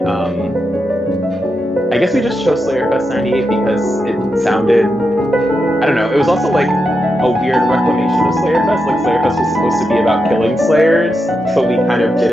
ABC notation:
X:1
M:3/4
L:1/16
Q:1/4=176
K:C#phr
V:1 name="Upright piano"
c2 d2 c2 B2 c2 d2 | c2 e2 d2 c2 B2 d2 | c2 A2 B2 c2 A2 G2 | c2 B2 A2 G2 F2 G2- |
G2 ^A2 G2 =G2 ^G2 A2 | G2 B2 A2 G2 z4 | g2 f2 g2 a2 f2 e2 | f2 g2 a2 b2 g3 a |
b2 g2 a2 b2 g2 f2 | g2 a2 b2 g2 d2 f2 | e2 c2 d2 e2 d2 c2 | f2 e2 d2 B2 c2 d2 |]
V:2 name="Upright piano"
^E,,4 [G,CG]4 [G,CG]4 | F,,4 [A,CF]4 [A,CF]4 | C,,4 [G,CE]4 [G,CE]4 | C,,4 [G,CE]4 [G,CE]4 |
^B,,,4 [G,^D]4 [G,D]4 | C,,4 [E,CE]4 [E,CE]4 | D,,4 [F,A,D]4 [F,A,D]4 | B,,,4 [F,B,D]4 [F,B,D]4 |
E,,4 [G,DE]4 [G,DE]4 | E,,4 [G,DE]4 [G,DE]4 | A,,,4 [A,CE]4 [A,CE]4 | B,,,4 [F,B,D]4 [F,B,D]4 |]